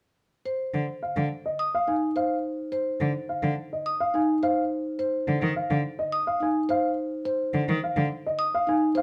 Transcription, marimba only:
X:1
M:4/4
L:1/16
Q:1/4=106
K:Fdor
V:1 name="Marimba"
z3 c z8 z E z c | z3 c z8 z E z c | z3 c z8 z E z c | z3 c z8 z E z c |]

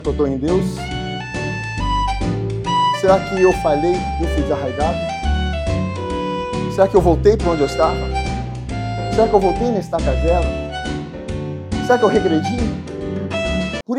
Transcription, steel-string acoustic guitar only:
X:1
M:4/4
L:1/8
Q:"Swing" 1/4=139
K:G
V:1 name="Steel-string acoustic guitar"
[D,F,A,DF] z [D,F,A,DF] z [D,F,A,DF] z [D,F,A,DF] z | [D,=F,B,DG] z [D,F,B,DG] z [D,F,B,DG] z [D,F,B,DG] z | [E,G,^CEA] z [E,G,CEA] z [E,G,CEA] z [E,G,CEA] z | [D,F,A,EF] z [D,F,A,EF] z [D,F,A,EF] z [D,F,A,EF] z |
[C,G,B,EG] z [C,G,B,EG] z [C,G,B,EG] z [C,G,B,EG] z | [E,G,CEA] z [E,G,CEA] z [E,G,CEA] z [E,G,CEA] z | [D,A,CFA] z [D,A,CFA] z [D,A,CFA] z [D,A,CFA] z | [D,F,B,DG] z [D,F,B,DG] z [D,F,B,DG] z [D,F,B,DG] z |]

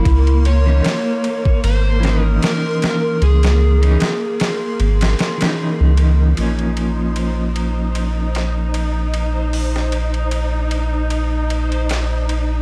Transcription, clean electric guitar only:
X:1
M:4/4
L:1/16
Q:"Swing 16ths" 1/4=76
K:Bbm
V:1 name="Clean electric guitar"
z3 [_F,DE] z6 [F,DE]6- | [_F,DE]3 [F,DE] z6 z [F,DE]4- [F,DE] | [F,B,D]16- | [F,B,D]16 |]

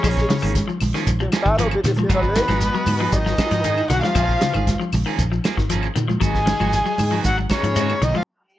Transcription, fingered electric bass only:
X:1
M:4/4
L:1/16
Q:1/4=116
K:G#dor
V:1 name="Fingered electric bass" clef=bass
A,,,2 z G,,,2 z A,,, z A,,,2 z G,,,3 A,,2 | G,,,3 G,,,2 z G,,2 G,,,2 z G,,3 B,,, z | A,,,2 z G,,,2 z A,,, z A,,,2 z G,,,3 A,,2 | G,,,3 G,,,2 z G,,2 G,,,2 z G,,3 B,,, z |]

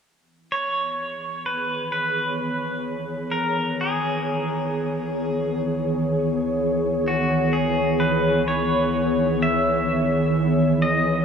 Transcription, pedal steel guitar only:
X:1
M:4/4
L:1/8
Q:1/4=64
K:C#m
V:1 name="Pedal steel guitar"
z c2 B B2 z ^A | G4 z3 F | G B c2 e3 d |]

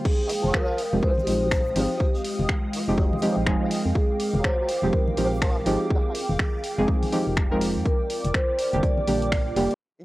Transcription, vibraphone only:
X:1
M:4/4
L:1/8
Q:"Swing 16ths" 1/4=123
K:Fdor
V:1 name="Vibraphone"
A2 B2 c4 | G2 z6 | A2 c2 B3 A- | A4- A z3 |
B2 c2 d4 |]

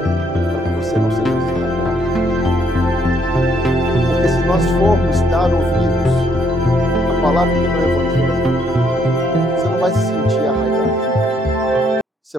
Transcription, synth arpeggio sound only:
X:1
M:4/4
L:1/16
Q:1/4=100
K:Flyd
V:1 name="Synth arpeggio sound" clef=bass
F,, z F,, z F,, z A,, z C, z F,,2 B,,2 A, z | F,, z F,, z F,, z C, z C, z B,,2 C,2 E,2 | F,, z F,, z F,, z A,, z C, z F,,2 B,,2 A, z | F,, z F,, z F,, z C, z C, z B,,2 C,2 E,2 |
[K:Am] A,, z A,, z A,, z C,, z E,, z A,,2 D,,2 C, z |]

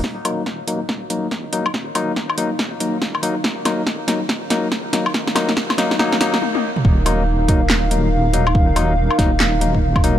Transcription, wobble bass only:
X:1
M:4/4
L:1/16
Q:"Swing 16ths" 1/4=141
K:Ebm
V:1 name="Wobble bass" clef=bass
E,,,6 E,,,8- E,,,2- | E,,,4- E,,, z E,,,8- E,,,2- | E,,,4- E,,, z E,,,4 D,,4 E,,,2- | E,,,6 E,,,4- E,,, D,, z4 |
E,,,6 E,,,8- E,,,2- | E,,,4- E,,, z E,,,8- E,,,2 |]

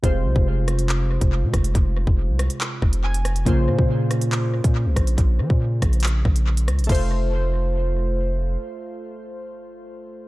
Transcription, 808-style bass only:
X:1
M:4/4
L:1/16
Q:1/4=140
K:Fm
V:1 name="808-style bass" clef=bass
F,,,2 C,, F,,,8 F,,,2 C, F,,,2 | F,,,3 F,,,2 C,,2 z3 F,,,6 | B,,,2 B,, B,,8 B,,2 C,, B,,,2 | B,,,2 F, B,,3 B,,,4 B,,,4 D,, B,,, |
F,,,16 | z16 |]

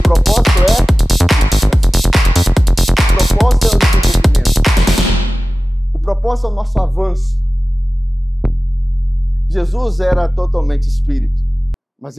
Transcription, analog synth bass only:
X:1
M:4/4
L:1/16
Q:1/4=143
K:Fm
V:1 name="Analog synth bass" clef=bass
z F,,, F,,, F,,, z F,,, F,,, F,,, z E,,, F,,, F,, z A,,, A,,, A,,, | z F,,, F,,, F,,, z F,,, F,, F,,, z F,,, F,,, F,,, z F,,, F,,, F,,, | z F,,, F,,, F,,, z F,,, F,,, F,,, z E,,, E,,, E,,, z F,,, F,,, F,,, | F,,,16 |
F,,,16 | F,,,16 | F,,,16 |]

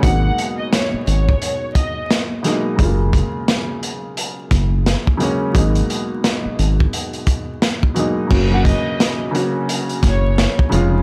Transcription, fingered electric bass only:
X:1
M:4/4
L:1/16
Q:"Swing 16ths" 1/4=87
K:F#
V:1 name="Fingered electric bass" clef=bass
G,,,2 z4 G,,,2 z8 | F,,,3 z6 z F,,,3 z3 | G,,,2 z4 G,,,2 z8 | F,,,3 z6 z F,,,3 z E,,,2 |]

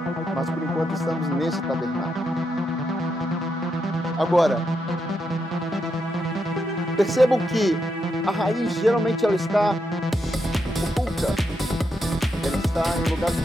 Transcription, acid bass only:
X:1
M:4/4
L:1/16
Q:1/4=143
K:Ephr
V:1 name="Acid bass" clef=bass
F, E, G, E, E, z F, E, G, E, E, z F, E, G, E, | E, z F, E, G, E, E, z F, E, D, G, E, z E, F, | E, z F, E, G, E, E, z F, E, G, E, E, z F, E, | G, E, E, z F, E, G, E, E, z F, E, G, E, E, z |
F, E, G, E, E, z F, E, G, E, E, z F, E, G, E, | E, z F, E, G, E, E, z F, E, G, E, E, z F, E, | E, E, z E, F, G, E, E, z E, F, G, E, E, z E, | F, G, E, E, z E, F, G, E, E, z E, F, G, E, E, |]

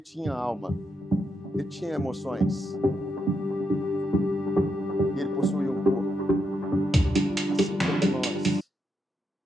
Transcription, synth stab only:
X:1
M:4/4
L:1/16
Q:"Swing 16ths" 1/4=139
K:Cm
V:1 name="Synth stab"
z2 [G,DG]2 z2 [G,DG]2 z2 [G,DG]2 z2 [G,DG] z | z2 [G,DG]2 z2 [G,DG]2 z2 [G,DG]2 z2 [G,DG] z | z2 [G,DG]2 z2 [G,DG]2 z2 [G,DG]2 z2 [G,DG] z | z2 [G,DG]2 z2 [G,DG]2 z2 [G,DG] z3 [G,DG]2 |
z2 [G,DG]2 z2 [G,DG]2 z2 [G,DG]2 z2 [G,DG] z |]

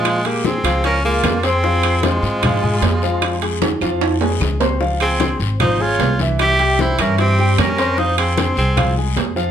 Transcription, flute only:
X:1
M:4/4
L:1/8
Q:1/4=151
K:Fm
V:1 name="Flute"
F G A2 B F2 A- | A2 F6- | F2 z6 | z A2 z c d2 z |
=e2 c B G2 B2 | c A2 A2 z3 |]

